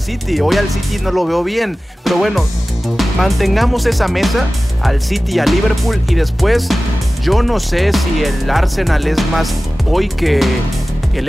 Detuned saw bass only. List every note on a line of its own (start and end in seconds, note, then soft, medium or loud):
0.06 0.17 F#1 medium
0.21 0.32 F#1 medium
0.37 0.48 F#2 medium
0.52 0.63 F#1 loud
0.68 0.79 F#1 medium
0.83 0.94 F#1 loud
0.98 1.10 F#1 medium
2.37 2.49 A#1 loud
2.53 2.64 A#1 medium
2.68 2.80 A#1 loud
2.84 2.95 A#2 medium
2.99 3.10 G#1 loud
3.15 3.26 A#1 medium
3.30 3.41 A#1 loud
3.46 3.57 A#1 medium
3.61 3.72 A#1 loud
3.77 3.88 A#1 medium
3.92 4.03 A#1 loud
4.08 4.19 F2 medium
4.23 4.34 A#1 loud
4.38 4.50 A#1 medium
4.54 4.65 A#1 loud
4.69 4.81 A#1 medium
4.85 4.96 A#1 loud
5.00 5.11 A#1 medium
5.16 5.27 A#1 loud
5.31 5.42 A#2 medium
5.47 5.58 G#1 loud
5.62 5.73 A#1 medium
5.77 5.89 A#1 loud
5.93 6.04 A#1 medium
6.09 6.20 A#1 loud
6.24 6.35 A#1 medium
6.39 6.51 A#1 loud
6.55 6.66 F2 medium
6.70 6.82 A#1 loud
6.86 6.97 A#1 medium
7.01 7.12 A#1 medium
7.17 7.28 A#1 medium
7.32 7.43 D#1 loud
7.48 7.59 D#1 medium
7.63 7.74 D#1 loud
7.78 7.90 D#2 medium
7.94 8.05 C#2 loud
8.09 8.21 D#1 medium
8.25 8.36 D#1 loud
8.40 8.52 D#1 medium
8.56 8.67 D#1 loud
8.71 8.83 D#1 medium
8.87 8.98 D#1 loud
9.02 9.14 A#1 medium
9.18 9.29 D#1 loud
9.33 9.44 D#1 medium
9.49 9.60 D#1 loud
9.64 9.75 D#1 medium
9.80 9.91 D#1 loud
9.95 10.06 D#1 medium
10.11 10.22 D#1 loud
10.26 10.37 D#2 medium
10.41 10.53 C#2 loud
10.57 10.68 D#1 medium
10.72 10.84 D#1 loud
10.88 10.99 D#1 medium
11.03 11.15 D#1 loud
11.19 11.24 D#1 medium